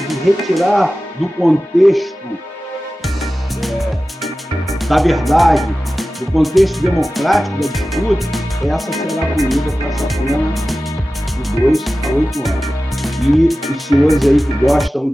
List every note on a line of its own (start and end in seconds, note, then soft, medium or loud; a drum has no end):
0.00 3.00 A#2 medium
0.00 3.00 G#3 medium
0.00 3.00 D#4 medium
0.00 riser medium
0.06 snare soft
0.10 snare medium
0.10 closed hi-hat medium
0.39 0.66 C4 medium
0.39 0.66 D#4 medium
0.39 0.66 F4 medium
0.39 0.66 G#4 medium
0.39 snare medium
0.57 closed hi-hat medium
1.86 swell medium
3.04 3.48 C2 loud
3.04 7.71 C3 medium
3.04 12.41 A#3 medium
3.04 3.19 A#3 medium
3.04 3.19 D4 medium
3.04 14.88 D#4 medium
3.04 3.19 D#4 medium
3.04 3.19 G4 loud
3.04 kick loud
3.04 closed hi-hat medium
3.04 crash loud
3.04 shaker medium
3.20 3.30 A#3 loud
3.20 3.30 D4 medium
3.20 3.30 D#4 medium
3.20 3.30 G4 loud
3.20 closed hi-hat medium
3.20 shaker soft
3.50 3.77 C2 loud
3.50 shaker medium
3.63 snare loud
3.63 closed hi-hat medium
3.63 shaker medium
3.80 3.90 C2 loud
3.80 shaker soft
3.92 kick loud
3.92 cross-stick soft
4.09 closed hi-hat soft
4.09 shaker medium
4.22 4.34 A#3 medium
4.22 4.34 D4 medium
4.22 4.34 D#4 medium
4.22 4.33 G4 medium
4.22 closed hi-hat medium
4.22 shaker medium
4.39 closed hi-hat medium
4.39 shaker soft
4.51 4.65 F2 loud
4.51 4.63 A#3 medium
4.51 4.63 D4 medium
4.51 4.63 D#4 medium
4.51 4.63 G4 medium
4.68 4.78 A#1 medium
4.68 4.77 A#3 loud
4.68 4.77 D4 medium
4.68 4.77 D#4 medium
4.68 4.77 G4 loud
4.68 shaker medium
4.80 5.67 C2 loud
4.80 snare loud
4.80 closed hi-hat medium
4.80 shaker medium
4.97 kick medium
4.97 closed hi-hat medium
4.97 shaker soft
5.10 5.36 A#3 medium
5.10 5.36 D4 medium
5.10 5.36 D#4 medium
5.10 5.36 G4 medium
5.10 cross-stick soft
5.26 closed hi-hat soft
5.26 shaker medium
5.39 5.54 A#3 loud
5.39 5.54 D4 loud
5.39 5.54 D#4 loud
5.39 5.54 G4 loud
5.39 kick loud
5.39 closed hi-hat medium
5.39 shaker medium
5.56 5.65 A#3 loud
5.56 5.65 D4 medium
5.56 5.65 D#4 medium
5.56 5.65 G4 loud
5.56 closed hi-hat medium
5.56 shaker soft
5.69 5.96 C2 medium
5.86 snare soft
5.86 shaker medium
5.98 snare loud
5.98 closed hi-hat medium
5.98 shaker medium
6.14 closed hi-hat medium
6.14 shaker soft
6.28 kick loud
6.45 closed hi-hat soft
6.45 shaker medium
6.57 7.01 A#1 loud
6.57 kick medium
6.57 closed hi-hat medium
6.57 shaker medium
6.74 closed hi-hat medium
6.74 shaker soft
6.86 7.05 A#3 medium
6.86 7.05 D4 medium
6.86 7.05 D#4 medium
6.86 7.05 G4 medium
6.86 kick loud
7.03 shaker medium
7.15 snare loud
7.15 closed hi-hat medium
7.15 shaker medium
7.33 7.59 G2 loud
7.33 7.41 A#3 medium
7.33 7.41 D4 medium
7.33 7.41 D#4 medium
7.33 7.41 G4 loud
7.33 closed hi-hat medium
7.33 shaker soft
7.62 closed hi-hat soft
7.62 shaker medium
7.65 closed hi-hat soft
7.71 8.18 A#1 loud
7.71 12.41 G#3 medium
7.71 7.89 D#4 medium
7.71 7.89 F4 medium
7.71 7.89 G#4 loud
7.71 kick loud
7.71 closed hi-hat soft
7.75 7.89 C4 medium
7.75 closed hi-hat medium
7.75 shaker medium
7.85 closed hi-hat soft
7.91 8.00 C4 loud
7.91 8.00 D#4 medium
7.91 8.00 F4 medium
7.91 8.00 G#4 loud
7.91 closed hi-hat medium
7.91 shaker soft
8.21 8.48 A#1 loud
8.21 shaker medium
8.33 snare loud
8.33 closed hi-hat medium
8.33 shaker medium
8.50 8.61 A#1 loud
8.50 closed hi-hat medium
8.50 shaker soft
8.63 kick loud
8.63 cross-stick soft
8.80 closed hi-hat soft
8.80 shaker medium
8.92 9.04 C4 medium
8.92 9.04 D#4 medium
8.92 9.04 F4 medium
8.92 9.04 G#4 medium
8.92 closed hi-hat medium
8.92 shaker medium
9.09 closed hi-hat medium
9.09 shaker soft
9.22 9.36 D#2 medium
9.22 9.34 C4 medium
9.22 9.34 D#4 medium
9.22 9.34 F4 medium
9.22 9.34 G#4 medium
9.39 9.49 G#1 loud
9.39 9.47 C4 loud
9.39 9.47 D#4 medium
9.39 9.47 F4 medium
9.39 9.47 G#4 loud
9.39 shaker medium
9.51 10.37 A#1 medium
9.51 snare loud
9.51 closed hi-hat medium
9.51 shaker medium
9.68 kick medium
9.68 shaker soft
9.81 10.07 C4 medium
9.81 10.07 D#4 medium
9.81 10.07 F4 medium
9.81 10.07 G#4 medium
9.81 cross-stick soft
9.98 closed hi-hat soft
9.98 shaker medium
10.10 10.24 C4 loud
10.10 10.24 D#4 loud
10.10 10.24 F4 loud
10.10 10.24 G#4 loud
10.10 kick loud
10.10 closed hi-hat medium
10.10 shaker medium
10.27 10.36 C4 medium
10.27 10.36 D#4 medium
10.27 10.35 F4 medium
10.27 10.36 G#4 loud
10.27 shaker soft
10.39 10.67 A#1 loud
10.57 snare soft
10.57 closed hi-hat soft
10.57 shaker medium
10.69 10.96 D#2 loud
10.69 snare loud
10.69 closed hi-hat medium
10.69 shaker medium
10.86 closed hi-hat soft
10.86 shaker soft
10.98 11.12 A#1 loud
10.98 kick loud
11.15 11.55 G#1 loud
11.15 closed hi-hat soft
11.15 shaker medium
11.28 kick medium
11.28 closed hi-hat medium
11.28 shaker medium
11.45 closed hi-hat medium
11.45 shaker soft
11.57 11.75 C4 medium
11.57 11.76 D#4 medium
11.57 11.76 F4 medium
11.57 11.75 G#4 medium
11.57 kick loud
11.75 shaker medium
11.86 12.30 A#1 medium
11.86 snare loud
11.86 closed hi-hat medium
11.86 shaker medium
12.03 12.12 C4 medium
12.03 12.12 D#4 medium
12.03 12.12 F4 medium
12.03 12.12 G#4 medium
12.03 closed hi-hat soft
12.03 shaker soft
12.33 closed hi-hat soft
12.33 shaker medium
12.45 12.89 C2 medium
12.45 14.88 C3 medium
12.45 14.88 A#3 medium
12.45 12.60 A#3 medium
12.45 12.60 D4 medium
12.45 12.60 D#4 medium
12.45 12.60 G4 loud
12.45 kick loud
12.45 closed hi-hat medium
12.45 shaker medium
12.62 12.71 A#3 loud
12.62 12.71 D4 medium
12.62 12.71 D#4 medium
12.62 12.71 G4 loud
12.62 closed hi-hat medium
12.62 shaker soft
12.92 13.18 C2 loud
12.92 shaker medium
12.98 closed hi-hat medium
13.04 snare loud
13.04 shaker medium
13.13 closed hi-hat medium
13.21 13.32 C2 loud
13.21 shaker soft
13.33 kick loud
13.33 cross-stick soft
13.50 closed hi-hat soft
13.50 shaker medium
13.63 13.75 A#3 medium
13.63 13.75 D4 medium
13.63 13.75 D#4 medium
13.63 13.75 G4 medium
13.63 closed hi-hat medium
13.63 shaker medium
13.80 closed hi-hat medium
13.80 shaker soft
13.92 14.07 F2 loud
13.92 14.04 A#3 medium
13.92 14.04 D4 medium
13.92 14.04 D#4 medium
13.92 14.04 G4 medium
14.09 14.20 A#1 loud
14.09 14.18 A#3 loud
14.09 14.18 D4 medium
14.09 14.18 D#4 medium
14.09 14.18 G4 loud
14.09 shaker medium
14.21 14.88 C2 loud
14.21 snare loud
14.21 closed hi-hat medium
14.21 shaker medium
14.38 kick medium
14.38 closed hi-hat medium
14.38 shaker soft
14.51 14.77 A#3 medium
14.51 14.77 D4 medium
14.51 14.77 D#4 medium
14.51 14.77 G4 medium
14.51 cross-stick soft
14.68 closed hi-hat soft
14.68 shaker medium
14.80 14.88 A#3 loud
14.80 14.88 D4 medium
14.80 14.88 D#4 medium
14.80 14.88 G4 loud
14.80 kick loud
14.80 closed hi-hat medium
14.80 shaker medium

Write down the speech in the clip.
de retirar do contexto é, da verdade, do contexto democrático da disputa, essa será punida com essa pena de dois a oito anos. E os senhores aí que gostam